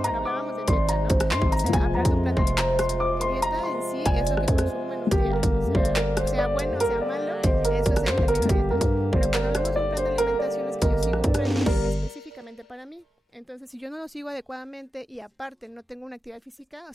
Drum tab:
CC |------------------------------------------------------------------------------------------------|------------------------------------------------------------------------------------------------|------------------------------------------------------------------------------------------------|------------------------------------------------------------------------------------------------|
HH |x-----------------------------------x-----------x-----------x-----x-----------------x---x---x---|x-----------------x-----------------------x-----x-----------x-----x-----------------x-----------|x-----------------------------------x-----------x-----------x-----x-----------------------------|x-----------------x-----------------------x-----x-----------x-----x-----------------x-----------|
CP |------------------------------------------------------------------------x-----------------------|------------------------------------------------x-----------------------------------------------|------------------------------------------------------------------------------------------------|------------------------------------------------x-----------------------------------------------|
SD |------------------------------------------------------------------r-----------------------------|------------------------------------------------------------r-----------------------------------|------------------------------------------------------r-----------r-----------------------------|------------------------------------------------------------r-----------------------------------|
BD |------------------------------------o-----------------------o-----------------o-----------------|o-----------------o-----------------o-----------------------------------------------------------|------------------------------------o-----------------------o-----------------------------------|o-----------------o-----------------o-----------------------------------------------------------|

CC |------------------------------------------------------------------------------------------------|------------------------------------------------------------------------------------------------|------------------------------------------------------------------------------------x-----------|------------------------------------------------------------------------------------------------|
HH |x-----------------------------------x-----------x-----------x-----x-----------------x---x---x---|x-----------------x-----------------------x-----x-----------x-----x-----------------x-----------|x-----------------------------------x-----------x-----------x-----x-----------------------------|------------------------------------------------------------------------------------------------|
CP |------------------------------------------------------------------------x-----------------------|------------------------------------------------x-----------------------------------------------|------------------------------------------------------------------------------------------------|------------------------------------------------------------------------------------------------|
SD |------------------------------------------------------------------r-----------------------------|------------------------------------------------------------r-----------------------------------|------------------------------------------------------r-----------r-----o--o--o--o--------------|------------------------------------------------------------------------------------------------|
BD |------------------------------------o-----------------------o-----------------o-----------------|o-----------------o-----------------o-----------------------------------------------------------|------------------------------------o-----------------------o-----------------------o-----------|------------------------------------------------------------------------------------------------|